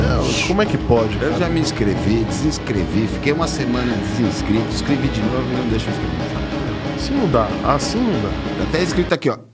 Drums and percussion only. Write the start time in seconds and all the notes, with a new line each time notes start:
0.15 kick, open hi-hat
0.33 snare
0.48 kick, open hi-hat
0.65 snare
0.81 kick, open hi-hat
0.97 snare
1.12 kick, open hi-hat
1.30 snare
1.45 kick, open hi-hat
1.63 snare
1.78 kick, open hi-hat
1.96 snare
2.10 kick, open hi-hat
2.29 snare
2.44 kick, snare
2.76 kick, snare
2.93 snare
3.09 kick, snare
3.42 kick, snare
3.58 snare
3.74 kick, crash
3.91 snare
3.98 kick
4.06 kick, crash
4.24 snare
4.39 kick, crash
4.56 snare
4.72 kick, crash
4.89 snare
5.04 kick, crash
5.22 snare
5.29 kick
5.37 kick, crash
5.54 snare
5.70 kick, crash
5.87 snare
6.02 kick, crash
6.20 snare
6.35 kick, crash
6.52 snare
6.59 kick
6.67 kick, crash
6.85 snare
7.00 kick, crash
7.17 snare
7.32 kick, crash
7.50 snare
7.64 kick, crash
7.82 snare
7.89 kick
7.97 kick, crash
8.13 snare
8.29 kick, crash
8.46 snare
8.61 kick, crash
8.78 snare
8.93 kick, crash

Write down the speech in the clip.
É, como é que pode, cara? Eu já me inscrevi, desinscrevi, fiquei uma semana desinscrito, escrevi de novo e não deixa eu escrever no chat. Ah, assim não dá, assim não dá. Tá até escrito aqui, ó.